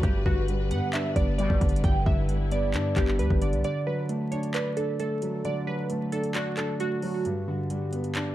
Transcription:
0.00 0.25 G1 loud
0.00 1.16 G2 medium
0.00 3.61 G3 medium
0.00 1.80 D4 medium
0.00 0.20 G4 medium
0.00 3.60 B4 medium
0.00 kick loud
0.00 closed hi-hat medium
0.26 0.72 G1 loud
0.26 1.39 D3 medium
0.26 0.43 F#4 medium
0.26 kick loud
0.48 1.37 G3 loud
0.48 closed hi-hat medium
0.71 0.82 G2 loud
0.71 1.15 B3 medium
0.71 0.88 F#5 medium
0.71 closed hi-hat medium
0.93 2.06 D4 loud
0.93 1.10 E5 medium
0.93 clap loud
0.93 closed hi-hat medium
1.16 1.49 G1 loud
1.16 2.29 B3 medium
1.16 1.33 D5 medium
1.16 kick loud
1.16 closed hi-hat medium
1.38 1.58 D2 loud
1.38 1.58 B2 loud
1.38 1.58 G3 loud
1.38 2.27 G3 medium
1.38 1.81 D5 medium
1.38 closed hi-hat medium
1.50 1.61 G1 loud
1.50 kick medium
1.61 1.83 G1 medium
1.61 2.05 D3 medium
1.61 kick loud
1.61 closed hi-hat medium
1.69 closed hi-hat medium
1.76 closed hi-hat medium
1.84 2.05 G1 loud
1.84 2.97 G2 medium
1.84 3.62 E4 medium
1.84 2.01 G5 medium
1.84 kick loud
1.84 closed hi-hat medium
2.06 2.75 G1 loud
2.06 3.19 D3 medium
2.06 2.23 E5 medium
2.06 kick loud
2.29 3.18 G3 medium
2.29 closed hi-hat medium
2.51 2.95 B3 medium
2.51 2.94 D5 medium
2.51 closed hi-hat medium
2.74 2.95 G2 loud
2.74 3.64 D4 loud
2.74 clap loud
2.74 closed hi-hat medium
2.96 3.21 G1 loud
2.96 3.64 B3 medium
2.96 3.14 G4 medium
2.96 kick loud
2.96 clap medium
2.96 closed hi-hat medium
3.08 clap medium
3.19 3.30 D2 loud
3.19 3.64 G3 medium
3.19 3.36 B4 medium
3.19 closed hi-hat medium
3.30 3.54 G1 loud
3.30 kick medium
3.42 3.63 D3 medium
3.42 3.59 D5 medium
3.42 closed hi-hat medium
3.42 open hi-hat medium
3.53 3.64 B1 loud
3.53 closed hi-hat soft
3.64 4.77 D3 medium
3.64 3.81 D5 medium
3.64 closed hi-hat medium
3.87 4.99 F#3 medium
3.87 4.04 B4 medium
4.09 4.98 A3 medium
4.09 closed hi-hat medium
4.32 4.76 D4 medium
4.32 4.49 C#5 medium
4.32 closed hi-hat medium
4.43 closed hi-hat medium
4.54 4.72 B4 medium
4.54 5.67 D5 loud
4.54 clap loud
4.54 closed hi-hat medium
4.77 5.90 D4 medium
4.77 4.94 A4 medium
4.77 closed hi-hat medium
5.00 5.88 A3 medium
5.00 5.42 A4 medium
5.00 closed hi-hat medium
5.22 5.65 F#3 medium
5.22 closed hi-hat medium
5.45 6.57 D3 medium
5.45 5.62 D5 medium
5.45 closed hi-hat medium
5.67 6.80 F#3 medium
5.67 5.84 B4 medium
5.90 6.79 A3 medium
5.90 closed hi-hat medium
6.12 6.56 D4 medium
6.12 6.29 A4 medium
6.12 closed hi-hat medium
6.24 closed hi-hat medium
6.35 6.52 F#4 medium
6.35 7.25 D5 loud
6.35 clap loud
6.35 closed hi-hat medium
6.57 7.25 D4 medium
6.57 6.74 A4 medium
6.57 clap medium
6.57 closed hi-hat medium
6.80 7.25 A3 medium
6.80 7.23 F#4 medium
6.80 closed hi-hat medium
7.02 7.25 F#3 medium
7.02 open hi-hat medium
7.25 8.35 G2 medium
7.25 closed hi-hat medium
7.48 8.35 D3 medium
7.70 8.35 G3 medium
7.70 closed hi-hat medium
7.93 8.35 B3 medium
7.93 closed hi-hat medium
8.04 closed hi-hat medium
8.15 8.35 D4 loud
8.15 clap loud
8.15 closed hi-hat medium

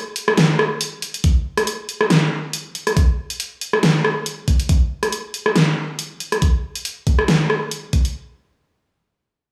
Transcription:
0.16 closed hi-hat medium
0.28 cross-stick medium
0.38 snare loud
0.38 closed hi-hat medium
0.59 cross-stick medium
0.81 closed hi-hat medium
1.02 closed hi-hat medium
1.14 closed hi-hat medium
1.24 kick loud
1.24 closed hi-hat medium
1.57 cross-stick medium
1.57 closed hi-hat medium
1.67 closed hi-hat medium
1.89 closed hi-hat medium
2.01 cross-stick medium
2.10 snare loud
2.10 closed hi-hat medium
2.53 closed hi-hat medium
2.75 closed hi-hat medium
2.87 cross-stick medium
2.87 closed hi-hat medium
2.97 kick loud
2.97 closed hi-hat medium
3.30 closed hi-hat medium
3.40 closed hi-hat medium
3.61 closed hi-hat medium
3.73 cross-stick medium
3.83 snare loud
3.83 closed hi-hat medium
4.05 cross-stick medium
4.26 closed hi-hat medium
4.48 kick medium
4.48 closed hi-hat medium
4.60 closed hi-hat medium
4.69 kick loud
4.69 closed hi-hat medium
5.03 cross-stick medium
5.03 closed hi-hat medium
5.12 closed hi-hat medium
5.34 closed hi-hat medium
5.46 cross-stick medium
5.56 snare loud
5.56 closed hi-hat medium
5.99 closed hi-hat medium
6.20 closed hi-hat soft
6.32 cross-stick medium
6.32 closed hi-hat medium
6.42 kick loud
6.42 closed hi-hat medium
6.75 closed hi-hat medium
6.85 closed hi-hat medium
7.07 kick medium
7.07 closed hi-hat soft
7.19 cross-stick medium
7.28 snare loud
7.28 closed hi-hat medium
7.50 cross-stick medium
7.71 closed hi-hat medium
7.93 kick medium
7.93 closed hi-hat medium
8.05 closed hi-hat soft

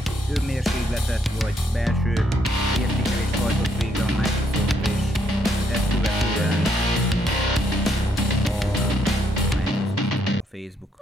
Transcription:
0.06 0.32 C1 medium
0.06 kick medium
0.06 open hi-hat medium
0.36 0.61 C1 medium
0.36 kick medium
0.36 open hi-hat medium
0.66 0.92 C1 loud
0.66 snare loud
0.66 open hi-hat medium
0.97 1.22 C1 medium
0.97 open hi-hat medium
1.25 1.51 G#1 medium
1.25 kick loud
1.25 open hi-hat medium
1.41 kick medium
1.57 1.82 D#1 medium
1.57 open hi-hat medium
1.87 2.12 F1 loud
1.87 high tom medium
2.17 2.43 B1 medium
2.17 mid tom medium
2.32 floor tom medium
2.45 2.71 C1 medium
2.45 2.74 C2 medium
2.45 2.73 G2 medium
2.45 2.74 C3 loud
2.45 kick loud
2.45 open hi-hat medium
2.74 3.01 C1 loud
2.74 2.89 C2 medium
2.74 2.89 G2 medium
2.74 kick loud
2.74 open hi-hat medium
2.90 3.04 C2 medium
2.90 3.05 G2 medium
3.06 3.32 C1 medium
3.06 3.33 C2 medium
3.06 3.33 G2 medium
3.06 snare loud
3.06 open hi-hat medium
3.34 3.62 C1 medium
3.34 3.49 C2 medium
3.34 3.49 G2 medium
3.34 open hi-hat medium
3.50 3.64 C2 medium
3.50 3.64 G2 medium
3.65 3.92 C1 loud
3.65 3.92 C2 medium
3.65 3.92 G2 medium
3.65 kick loud
3.65 open hi-hat medium
3.81 kick medium
3.95 4.22 B1 medium
3.95 4.09 C2 medium
3.95 4.08 G2 medium
3.95 open hi-hat soft
4.09 4.23 C2 medium
4.09 4.24 G2 medium
4.24 4.51 C1 medium
4.24 4.52 C2 medium
4.24 4.52 G2 medium
4.24 snare loud
4.24 open hi-hat medium
4.54 4.82 D#1 medium
4.54 4.68 C2 medium
4.54 4.67 G2 medium
4.54 open hi-hat soft
4.69 4.83 C2 medium
4.69 4.83 G2 medium
4.69 kick medium
4.84 5.11 C1 medium
4.84 5.12 C2 medium
4.84 5.12 G2 medium
4.84 kick loud
4.84 open hi-hat medium
5.15 5.42 C1 loud
5.15 5.29 C2 medium
5.15 5.28 G2 medium
5.15 kick medium
5.15 open hi-hat medium
5.29 5.44 C2 medium
5.29 5.44 G2 medium
5.45 5.72 C1 medium
5.45 5.72 C2 medium
5.45 5.72 G2 medium
5.45 snare loud
5.45 open hi-hat medium
5.75 6.03 G1 medium
5.75 5.90 C2 medium
5.75 5.90 G2 medium
5.75 open hi-hat medium
5.91 6.04 C2 medium
5.91 6.04 G2 medium
6.04 6.31 G#1 medium
6.04 6.33 G#2 medium
6.04 6.33 D#3 loud
6.04 6.34 G#3 loud
6.04 kick loud
6.04 open hi-hat medium
6.21 kick medium
6.34 6.62 F2 medium
6.34 6.50 G#2 medium
6.34 6.50 D#3 medium
6.34 open hi-hat medium
6.51 6.65 G#2 medium
6.51 6.65 D#3 medium
6.65 6.92 A#1 loud
6.65 6.94 A#2 medium
6.65 6.94 F3 medium
6.65 6.94 A#3 medium
6.65 snare loud
6.65 open hi-hat medium
6.96 7.22 B1 medium
6.96 7.11 A#2 medium
6.96 7.11 F3 medium
6.96 open hi-hat soft
7.12 7.26 A#2 medium
7.12 7.26 F3 medium
7.12 kick medium
7.27 7.52 C1 medium
7.27 7.55 C2 medium
7.27 7.55 G2 loud
7.27 7.55 C3 loud
7.27 kick medium
7.27 open hi-hat medium
7.56 7.82 C1 medium
7.56 7.72 C2 medium
7.56 7.71 G2 medium
7.56 kick medium
7.56 open hi-hat medium
7.72 7.85 C2 medium
7.72 7.85 G2 medium
7.86 8.12 C1 medium
7.86 8.13 C2 medium
7.86 8.13 G2 medium
7.86 snare loud
7.86 open hi-hat medium
8.16 8.42 C1 medium
8.16 8.31 C2 medium
8.16 8.29 G2 medium
8.16 open hi-hat medium
8.30 8.44 C2 medium
8.30 8.45 G2 medium
8.45 8.72 C1 loud
8.45 8.73 C2 medium
8.45 8.73 G2 medium
8.45 kick loud
8.45 open hi-hat medium
8.62 kick medium
8.75 9.02 B1 medium
8.75 8.90 C2 medium
8.75 8.89 G2 medium
8.75 open hi-hat medium
8.90 9.04 C2 medium
8.90 9.05 G2 medium
9.06 9.32 C1 medium
9.06 9.33 C2 medium
9.06 9.33 G2 medium
9.06 snare loud
9.06 open hi-hat medium
9.36 9.63 D#1 medium
9.36 9.51 C2 medium
9.36 9.51 G2 medium
9.36 open hi-hat soft
9.52 9.65 C2 medium
9.52 9.66 G2 medium
9.52 kick medium
9.66 9.93 C2 medium
9.66 9.94 G2 medium
9.97 10.10 C2 medium
9.97 10.10 G2 medium
10.11 10.25 C2 medium
10.11 10.26 G2 medium
10.26 10.40 C2 medium
10.26 10.40 G2 medium

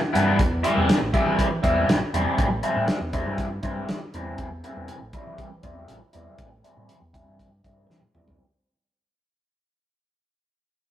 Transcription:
0.00 0.37 D4 medium
0.00 0.37 E4 medium
0.00 0.37 G4 medium
0.13 0.41 G2 medium
0.13 0.39 E3 medium
0.13 0.39 G3 medium
0.13 0.39 B3 medium
0.13 0.39 E4 medium
0.13 closed hi-hat medium
0.39 0.61 E2 loud
0.39 kick loud
0.39 closed hi-hat medium
0.63 0.97 E3 medium
0.63 0.97 G3 medium
0.63 0.97 C4 medium
0.63 0.96 E4 medium
0.63 closed hi-hat medium
0.77 0.88 E2 medium
0.89 snare loud
0.89 closed hi-hat medium
1.02 1.13 A1 medium
1.14 1.47 E3 medium
1.14 1.47 G3 medium
1.14 1.47 C4 medium
1.14 1.46 E4 medium
1.14 kick medium
1.14 closed hi-hat medium
1.26 1.59 E3 medium
1.39 kick medium
1.39 closed hi-hat medium
1.63 1.86 E2 medium
1.63 1.97 E3 medium
1.63 1.97 G3 medium
1.63 1.96 C4 medium
1.63 1.96 E4 medium
1.63 kick medium
1.63 closed hi-hat medium
1.88 2.00 A1 medium
1.88 snare loud
1.88 closed hi-hat medium
2.14 2.25 E2 medium
2.14 2.47 E3 medium
2.14 2.47 G3 medium
2.14 2.47 C4 medium
2.14 2.46 E4 medium
2.14 closed hi-hat medium
2.38 2.61 A1 medium
2.38 kick loud
2.38 closed hi-hat medium
2.63 2.96 E3 medium
2.63 2.96 G3 medium
2.63 2.96 C4 medium
2.63 2.96 E4 medium
2.63 closed hi-hat medium
2.76 2.87 A2 medium
2.88 snare loud
2.88 closed hi-hat medium
3.01 3.23 E2 medium
3.13 3.46 E3 medium
3.13 3.46 G3 medium
3.13 3.46 C4 medium
3.13 3.46 E4 medium
3.13 kick medium
3.13 closed hi-hat medium
3.26 3.59 G2 medium
3.38 kick medium
3.38 closed hi-hat medium
3.63 3.86 G2 medium
3.63 3.97 E3 medium
3.63 3.97 G3 medium
3.63 3.97 C4 medium
3.63 3.96 E4 medium
3.63 kick medium
3.63 closed hi-hat medium
3.89 4.00 E3 medium
3.89 snare loud
3.89 closed hi-hat medium
4.14 4.36 E2 medium
4.14 4.47 E3 medium
4.14 4.47 G3 medium
4.14 4.47 C4 medium
4.14 4.47 E4 medium
4.14 closed hi-hat medium
4.38 4.61 E2 medium
4.38 kick loud
4.38 closed hi-hat medium
4.64 4.97 E3 medium
4.64 4.97 G3 medium
4.64 4.96 C4 medium
4.64 4.96 E4 medium
4.64 closed hi-hat medium
4.77 4.88 E2 medium
4.88 closed hi-hat medium
5.02 5.13 A1 medium
5.13 5.47 E3 medium
5.13 5.47 G3 medium
5.13 5.47 C4 medium
5.13 5.46 E4 medium
5.13 kick medium
5.13 closed hi-hat medium
5.27 5.60 E3 medium
5.38 kick medium
5.38 closed hi-hat medium
5.63 5.86 E2 medium
5.63 5.97 E3 medium
5.63 5.96 G3 medium
5.63 5.96 C4 medium
5.63 5.96 E4 medium
5.63 kick medium
5.63 closed hi-hat medium
5.88 6.00 A1 medium
5.88 closed hi-hat medium
6.13 6.25 E2 medium
6.13 6.47 E3 medium
6.13 6.47 G3 medium
6.13 6.47 C4 medium
6.13 6.46 E4 medium
6.13 closed hi-hat medium
6.38 6.61 A1 medium
6.38 kick loud
6.38 closed hi-hat medium
6.64 6.97 E3 medium
6.64 6.97 G3 medium
6.64 6.97 C4 medium
6.64 6.97 E4 medium
6.64 closed hi-hat medium
6.77 6.88 A2 medium
6.89 closed hi-hat medium
7.01 7.24 E2 medium
7.14 7.47 E3 medium
7.14 7.47 G3 medium
7.14 7.47 C4 medium
7.14 7.47 E4 medium
7.14 kick medium
7.14 closed hi-hat medium
7.27 7.60 G2 medium
7.39 kick medium
7.39 closed hi-hat medium
7.64 7.87 G2 medium
7.64 7.98 E3 medium
7.64 7.97 G3 medium
7.64 7.97 C4 medium
7.64 7.97 E4 medium
7.64 kick medium
7.64 closed hi-hat medium
7.90 8.01 E3 medium
7.90 snare soft
8.02 high tom medium
8.15 8.38 E2 medium
8.15 8.41 E3 medium
8.15 8.40 G3 medium
8.15 8.40 C4 medium
8.15 8.40 E4 medium
8.15 mid tom medium
8.28 floor tom medium

